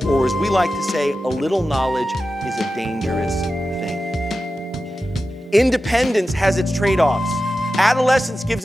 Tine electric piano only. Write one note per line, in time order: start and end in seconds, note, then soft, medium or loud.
0.02 2.98 G3 medium
0.02 2.98 D4 soft
0.02 2.99 F4 soft
0.02 3.00 G4 soft
0.02 3.00 A#4 medium
0.07 3.00 C5 medium
3.01 6.40 F3 medium
3.01 6.41 C4 soft
3.01 6.41 D#4 medium
3.01 6.42 G4 medium
3.01 6.42 A4 medium
3.05 3.12 C#5 soft
3.12 6.46 D5 medium
6.44 8.60 A#2 medium
6.44 8.60 F3 medium
6.44 8.60 A3 medium
6.44 8.60 C4 medium
6.49 8.60 D5 medium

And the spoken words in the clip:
or as we like to say, a little knowledge is a dangerous thing. Independence has its trade offs. Adolescence gives